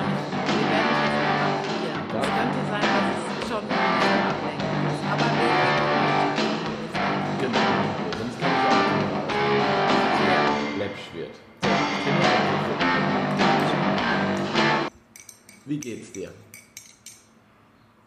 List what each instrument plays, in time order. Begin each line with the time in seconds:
0.02 picked electric bass G1, distorted electric guitar G2 D3
0.16 muted distorted electric guitar stroke, muted picked electric bass stroke, open hi-hat
0.32 picked electric bass G1, distorted electric guitar G2 D3
0.47 picked electric bass G1, distorted electric guitar G2 D3, snare, clap, open hi-hat
0.61 picked electric bass G1, distorted electric guitar G2 D3
0.76 picked electric bass D2, distorted electric guitar D3 A3 D4, open hi-hat
0.93 snare
1.07 kick, open hi-hat
1.19 picked electric bass G1, distorted electric guitar G2 D3 G3
1.37 open hi-hat
1.65 snare, clap
1.95 mid tom
2.10 floor tom
2.23 picked electric bass G1, distorted electric guitar G2 D3, kick, open hi-hat
2.38 picked electric bass G1, distorted electric guitar G2 D3
2.53 open hi-hat
2.67 muted distorted electric guitar stroke, muted picked electric bass stroke
2.82 picked electric bass C2, distorted electric guitar C3 G3, snare, clap, open hi-hat
2.96 picked electric bass G1, distorted electric guitar G2 D3
3.11 muted distorted electric guitar stroke, muted picked electric bass stroke, open hi-hat
3.26 muted distorted electric guitar stroke, muted picked electric bass stroke, snare
3.42 kick, open hi-hat
3.70 picked electric bass F1, distorted electric guitar F2 C3 F3, open hi-hat
3.99 picked electric bass G2, distorted electric guitar G3 D4, snare, clap, open hi-hat
4.14 picked electric bass G1, distorted electric guitar G2 D3
4.28 muted distorted electric guitar stroke, muted picked electric bass stroke, kick, open hi-hat
4.43 muted distorted electric guitar stroke, muted picked electric bass stroke
4.59 picked electric bass G1, distorted electric guitar G2 D3, kick, open hi-hat
4.73 picked electric bass G1, distorted electric guitar G2 D3
4.88 muted distorted electric guitar stroke, muted picked electric bass stroke, open hi-hat
5.03 picked electric bass G1, distorted electric guitar G2 D3
5.18 picked electric bass G1, distorted electric guitar G2 D3, snare, clap, open hi-hat
5.32 picked electric bass G1, distorted electric guitar G2 D3
5.46 picked electric bass D2, distorted electric guitar D3 A3 D4, open hi-hat
5.64 snare
5.77 kick, open hi-hat
5.91 picked electric bass G1, distorted electric guitar G2 D3 G3
6.08 open hi-hat
6.37 snare, clap, open hi-hat
6.53 snare
6.66 kick, open hi-hat
6.94 picked electric bass G1, distorted electric guitar G2 D3, kick, open hi-hat
7.08 picked electric bass G1, distorted electric guitar G2 D3
7.25 open hi-hat
7.39 muted distorted electric guitar stroke, muted picked electric bass stroke
7.53 picked electric bass C2, distorted electric guitar C3 G3, snare, clap, open hi-hat
7.68 picked electric bass G1, distorted electric guitar G2 D3
7.83 muted distorted electric guitar stroke, muted picked electric bass stroke, open hi-hat
7.98 muted distorted electric guitar stroke, muted picked electric bass stroke
8.12 kick, open hi-hat
8.41 picked electric bass F1, distorted electric guitar F2 C3 F3, open hi-hat
8.70 picked electric bass G2, distorted electric guitar G3 D4, snare, clap, open hi-hat
8.85 picked electric bass G1, distorted electric guitar G2 D3
9.00 muted picked electric bass stroke, muted distorted electric guitar stroke, kick, open hi-hat
9.15 muted distorted electric guitar stroke, muted picked electric bass stroke
9.29 picked electric bass C#2, distorted electric guitar C#3 G#3 C#4, kick, open hi-hat
9.57 picked electric bass G1, distorted electric guitar G2 D3 G3, open hi-hat
9.87 picked electric bass C2, distorted electric guitar C3 G3, snare, clap, open hi-hat
10.01 picked electric bass G1, distorted electric guitar G2 D3
10.16 picked electric bass D2, distorted electric guitar D3 A3 D4, open hi-hat
10.34 snare
10.47 kick, crash
11.63 picked electric bass G1, distorted electric guitar G2 D3, kick, crash
11.77 muted distorted electric guitar stroke, muted picked electric bass stroke
11.93 muted distorted electric guitar stroke, muted picked electric bass stroke
12.07 picked electric bass G1, distorted electric guitar G2 D3
12.21 picked electric bass D2, distorted electric guitar D3 A3, snare, clap, open hi-hat
12.35 picked electric bass G1, distorted electric guitar G2 D3
12.79 picked electric bass F2, distorted electric guitar F3 C4, kick, open hi-hat
12.95 picked electric bass G1, distorted electric guitar G2 D3
13.10 picked electric bass G1, distorted electric guitar G2 D3
13.38 picked electric bass G1, distorted electric guitar G2 D3, snare, clap, open hi-hat
13.53 picked electric bass G1, distorted electric guitar G2 D3
13.68 picked electric bass G1, distorted electric guitar G2 D3
13.83 picked electric bass G1, distorted electric guitar G2 D3
13.97 picked electric bass A#1, distorted electric guitar A#2 F3, kick, open hi-hat
14.11 picked electric bass G1, distorted electric guitar G2 D3
14.43 snare
14.54 picked electric bass D2, distorted electric guitar D3 A3, clap, open hi-hat
14.58 snare
14.70 muted picked electric bass stroke, muted distorted electric guitar stroke